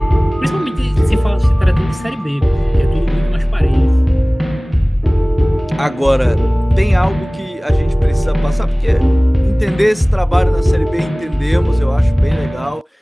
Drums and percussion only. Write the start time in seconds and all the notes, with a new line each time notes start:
0.11 kick, closed hi-hat, high woodblock, shaker
0.32 closed hi-hat
0.44 snare, closed hi-hat, shaker
0.66 closed hi-hat
0.77 closed hi-hat, shaker
0.97 kick
1.10 closed hi-hat, shaker
1.43 kick, closed hi-hat, shaker
1.63 kick, snare
1.76 snare, closed hi-hat, shaker
2.09 closed hi-hat, high woodblock, shaker
2.42 kick, closed hi-hat, crash
2.75 kick, closed hi-hat
2.95 closed hi-hat
3.08 snare, closed hi-hat
3.41 closed hi-hat
3.61 kick
3.74 closed hi-hat
4.07 kick, closed hi-hat
4.40 snare, closed hi-hat
4.72 kick, closed hi-hat
5.06 kick, closed hi-hat
5.38 kick, closed hi-hat
5.59 closed hi-hat
5.71 snare, closed hi-hat
6.05 open hi-hat
6.25 kick
6.38 closed hi-hat
6.71 kick, closed hi-hat
6.91 kick
7.04 snare, closed hi-hat
7.36 closed hi-hat
7.70 kick, closed hi-hat
8.02 kick, closed hi-hat
8.23 closed hi-hat
8.35 snare, closed hi-hat
8.68 open hi-hat
8.88 kick
9.01 closed hi-hat
9.35 kick, closed hi-hat
9.68 snare, closed hi-hat
10.00 kick, closed hi-hat
10.34 kick, closed hi-hat
10.66 kick, closed hi-hat
10.87 closed hi-hat
10.99 snare, closed hi-hat
11.21 closed hi-hat
11.32 closed hi-hat
11.52 kick
11.65 closed hi-hat
11.99 kick, closed hi-hat
12.18 kick, snare
12.31 snare, closed hi-hat
12.64 closed hi-hat